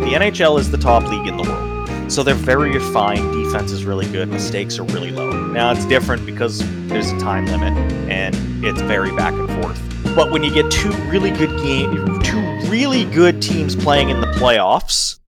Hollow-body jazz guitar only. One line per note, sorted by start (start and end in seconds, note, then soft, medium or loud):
0.01 0.14 F3 medium
0.01 0.14 C4 medium
0.01 0.14 D#4 medium
0.01 0.15 G#4 medium
0.88 1.01 F3 medium
0.88 1.01 C4 medium
0.88 1.01 D#4 medium
0.88 1.01 G#4 medium
1.88 2.13 G3 medium
1.88 2.14 A#3 medium
1.88 2.14 D#4 medium
2.59 2.72 G3 medium
2.59 2.73 A#3 medium
2.59 2.73 D#4 medium
4.31 4.44 G3 medium
4.31 4.45 A#3 medium
4.31 4.45 D#4 medium
5.32 5.57 D#3 medium
5.32 5.58 G#3 medium
5.32 5.58 C4 medium
6.90 7.03 D#3 medium
6.90 7.03 A3 medium
6.90 7.03 C4 medium
7.75 8.30 D#3 medium
7.75 8.31 A3 medium
7.75 8.31 C4 medium
8.77 9.02 G3 medium
8.77 9.03 A#3 medium
8.77 9.03 D#4 medium
9.48 9.61 G3 medium
9.48 9.62 A#3 medium
9.48 9.62 D#4 medium
11.21 11.34 G3 medium
11.21 11.34 A#3 medium
11.21 11.35 D#4 medium
12.21 12.47 F#3 medium
12.21 12.48 C4 medium
12.21 12.48 D#4 medium
12.94 13.07 F#3 medium
12.94 13.07 C4 medium
12.94 13.07 D#4 medium
13.95 14.20 G3 medium
13.95 14.20 B3 medium
13.95 14.21 F4 medium
13.95 14.21 A#4 medium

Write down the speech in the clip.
The nhl is the top league in the world. So they're very refined. Defense is really good. Mistakes are really low. Now it's different because there's a time limit and it's very back and forth. But when you get two really good game, two really good teams playing in the playoffs,